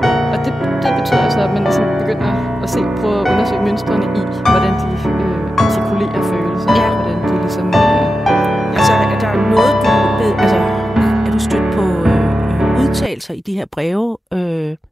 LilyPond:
<<
  \new Staff \with { instrumentName = "Grand piano" } { \time 4/4 \key d \major \tempo 4 = 56 <ais' fis''>8. <b' g''>16 <ais' fis''>8 <fis' d''>4 r8 <b' fis''>4 | <fis'' d'''>4 <e'' cis'''>4 <d'' b''>4 <d'' a''>8 <b' g''>8 | <cis'' a''>8. <d'' b''>16 <cis'' a''>8 <a' fis''>4 r4. | }
  \new Staff \with { instrumentName = "Grand piano" } { \clef bass \time 4/4 \key d \major <ais,,, ais,,>8 <fis cis' e'>8 <ais,,, ais,,>8 <fis cis' e'>8 <b,,, b,,>8 <fis b d'>8 <b,,, b,,>8 <fis b d'>8 | <d,, d,>8 <fis a d'>8 <d,, d,>8 <fis a d'>8 <d,, d,>8 <fis a d'>8 <d,, d,>8 <fis a d'>8 | <cis,, cis,>8 <g a e'>8 <cis,, cis,>8 <g a e'>8 <d,, d,>8 <fis a d'>8 <d,, d,>8 <fis a d'>8 | }
>>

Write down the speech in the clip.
Og det, det betyder jo så, at man ligesom begynder at se, prøve at undersøge mønstrene i, hvordan de øh, artikulerer følelser, Ja. og hvordan de ligesom... Øh, Ja. Altså, er der noget, du bed, altså, er du stødt på øh, øh, udtalelser i de her breve øh,